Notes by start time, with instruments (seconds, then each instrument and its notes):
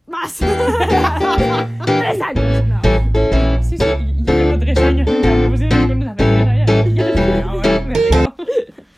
0.41 upright bass E2, steel-string acoustic guitar E3 A#3 D4 G4
0.90 steel-string acoustic guitar E3 A#3 D4 G4
1.20 steel-string acoustic guitar A#3 D4 G4
1.38 upright bass A#2, steel-string acoustic guitar E3 A#3 D4 G4
1.87 steel-string acoustic guitar E3 A#3 D4 G4
2.35 upright bass A1, steel-string acoustic guitar E3 G3 C#4 E4 A4
2.83 upright bass A1, steel-string acoustic guitar E3 G3 C#4 E4 A4
3.14 steel-string acoustic guitar C#4 E4 A4
3.31 upright bass A#1, steel-string acoustic guitar E3 G3 C#4 E4 A4
3.78 upright bass C#2, steel-string acoustic guitar E3 G3 C#4 E4 A4
4.27 upright bass D2, steel-string acoustic guitar D3 F3 C4 D4 A4
4.76 steel-string acoustic guitar D3 F3 C4 D4 A4
5.07 steel-string acoustic guitar C4 D4 A4
5.23 upright bass A1, steel-string acoustic guitar D3 F3 C4 D4 A4
5.71 steel-string acoustic guitar D3 F3 C4 D4 A4
6.19 upright bass A1, steel-string acoustic guitar E3 G3 C#4 E4 A4
6.67 steel-string acoustic guitar E3 G3 C#4 E4 A4
6.99 steel-string acoustic guitar C#4 E4 A4
7.15 upright bass E1, steel-string acoustic guitar E3 G3 C#4 E4 A4
7.64 steel-string acoustic guitar E3 G3 C#4 E4 A4
7.95 steel-string acoustic guitar A#4
8.10 upright bass D2, steel-string acoustic guitar D3 F3 C4 D4 A4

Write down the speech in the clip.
¡Más! ¡Tres años! No. Bueno, sí, sí, yo yo llevo tres años. En plan, me pusieron los cuernos hace tres años. Ya, ya lo he superado ahora, me río.